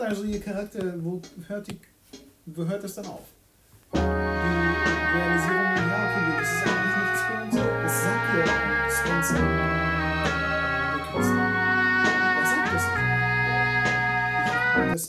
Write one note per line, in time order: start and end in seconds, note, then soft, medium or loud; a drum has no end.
0.32 closed hi-hat soft
1.23 closed hi-hat soft
2.13 closed hi-hat soft
3.03 closed hi-hat soft
3.93 5.44 D#2 medium
3.93 7.55 F#3 soft
3.93 7.56 C#4 soft
3.93 5.50 D#4 medium
3.93 7.52 F#4 soft
3.93 7.52 G#4 medium
3.93 7.51 F5 medium
3.93 5.73 C#6 medium
3.93 brush sweep soft
3.93 snare soft
3.97 7.58 G#4 soft
3.97 7.57 F5 soft
4.85 snare soft
4.85 hi-hat pedal soft
5.49 5.81 F#4 medium
5.76 7.52 A#1 medium
5.76 6.40 A#4 medium
5.76 7.55 D#6 medium
5.76 brush sweep soft
5.76 snare soft
6.39 6.66 G#4 medium
6.65 7.41 F#4 medium
6.65 snare soft
6.65 hi-hat pedal soft
7.52 9.33 G#3 soft
7.52 9.33 A#4 medium
7.52 9.34 C5 soft
7.52 9.33 A#5 medium
7.56 8.42 A#1 medium
7.56 9.03 A#3 medium
7.56 9.32 C#4 soft
7.56 9.33 G#5 medium
7.56 brush sweep soft
7.56 snare soft
7.63 9.38 A#4 soft
8.45 9.30 C#2 medium
8.45 snare soft
8.45 hi-hat pedal soft
9.05 9.39 C#4 medium
9.05 snare soft
9.30 11.11 E3 soft
9.34 11.10 D#2 medium
9.34 11.15 D#3 soft
9.34 11.13 C#4 soft
9.34 10.01 E4 medium
9.34 11.13 D#5 medium
9.34 11.13 G5 medium
9.34 12.91 C#6 medium
9.34 11.13 E6 medium
9.34 brush sweep soft
9.34 snare soft
9.41 11.17 G4 soft
9.99 10.29 D#4 medium
10.25 11.01 C#4 medium
10.25 snare soft
10.25 hi-hat pedal soft
11.13 12.62 G#1 medium
11.13 14.73 F#3 soft
11.13 14.75 B3 soft
11.13 14.75 C#4 soft
11.13 14.76 G#4 soft
11.13 14.94 F#5 medium
11.13 14.94 A#5 medium
11.13 brush sweep soft
11.18 12.71 F#4 medium
12.04 snare soft
12.04 hi-hat pedal medium
12.65 12.92 F#1 medium
12.65 snare soft
12.70 12.98 A#4 medium
12.92 14.71 B1 medium
12.92 14.48 G#4 medium
12.92 14.94 D#6 medium
12.92 brush sweep soft
13.85 snare soft
13.85 hi-hat pedal soft
14.46 snare soft
14.51 14.82 B4 medium
14.74 14.94 C2 medium
14.74 14.94 F#3 soft
14.74 14.94 C4 soft
14.74 14.94 D#4 soft
14.74 14.94 A#4 medium
14.74 14.94 C5 medium
14.74 brush sweep soft
14.81 14.94 D#4 medium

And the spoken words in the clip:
also ihr Charakter, wo hört, die, wo hört es dann auf? Die äh, Realisierung, ja, okay, das ist eigentlich nichts für uns. Das sagt ihr ähm, Spencer, äh, der Künstler. Der sagt das ja sogar, Warren. Ich, ich, das